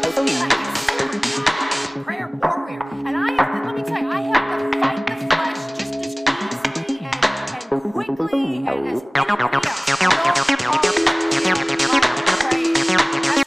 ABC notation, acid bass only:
X:1
M:4/4
L:1/16
Q:"Swing 16ths" 1/4=125
K:C#m
V:1 name="Acid bass" clef=bass
E, C B,, C, C,,2 C, z C, G, B,, C, E, C B,, C, | C, G, B,, C, E, C B,, C, C,,2 C, z C, G, B,, C, | E, C B,, C, C,,2 C, z C, G, B,, C, E, C B,, C, | C,,2 C, z C, G, B,, C, E, C B,, C, C,,2 C, z |
C, G, B,, C, E, C B,, C, C,,2 C, z C, G, B,, C, | C, z C, F, C, C, C, C B,, C, F, z C, z C, F, | C, C, C, C B,, C, F, z C, z C, F, C, C, C, C |]